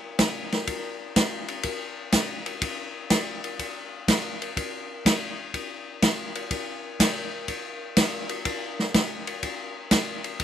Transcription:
0.19 kick, snare, hi-hat pedal, ride
0.52 snare, ride
0.67 kick, ride
1.16 kick, snare, hi-hat pedal, ride
1.48 ride
1.63 kick, ride
2.12 kick, snare, hi-hat pedal, ride
2.46 ride
2.62 kick, ride
3.10 kick, snare, hi-hat pedal, ride
3.44 ride
3.59 kick, ride
4.08 kick, snare, hi-hat pedal, ride
4.42 ride
4.57 kick, ride
5.05 kick, snare, hi-hat pedal, ride
5.54 kick, ride
6.02 kick, snare, hi-hat pedal, ride
6.35 ride
6.51 kick, ride
7.00 kick, snare, hi-hat pedal, ride
7.48 kick, ride
7.97 kick, snare, hi-hat pedal, ride
8.29 ride
8.45 kick, ride
8.79 snare
8.94 kick, snare, hi-hat pedal, ride
9.27 ride
9.43 kick, ride
9.91 kick, snare, hi-hat pedal, ride
10.24 ride
10.40 kick, ride

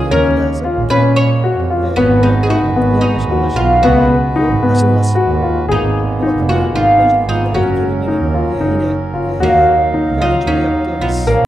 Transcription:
Already playing: G#3 A#3 C#4 G#4
0.11 D#2 C#4 A#4
0.64 F4
0.78 A#1
0.90 A#2 C#4 B4
1.16 C#5
1.44 F#4
1.58 F2
1.70 F4
1.96 G#1 G#3 B3 C#4 F#4 B4
2.23 D#4
2.43 G#4
2.50 D#4 F#4
2.63 F#1
2.76 G#1 B3
3.01 D#4
3.17 G#1
3.30 D#2 F#4
3.56 B1 F4
3.83 C#2 B3 F#4
4.36 D#4
4.49 G#1
4.63 G#2 B3
5.15 F#4
5.29 D#2
5.42 F4
5.69 G#1 G#3 A#3 B3 D#4 G#4
5.83 G#1
6.22 D#4
6.36 F1
6.49 F4 F#4
6.75 G#1 D#4 F4
7.28 G#1 D#4 F4
7.54 F#1 F#3 C#4 F#4 A#4
7.68 F#1
8.08 D#4
8.20 D#2
8.34 F4
8.61 F#1 D#4
9.14 F#1 F4
9.40 D#2 A#3 D#4 F#4 F5
9.54 D#2
9.94 D#4
10.07 C#2
10.21 D#4 F4
10.47 D#2 C#4 D#4
11.00 B1 B3 F4
11.26 A#1 F3 A#3 C#4 A#4
11.40 A#1

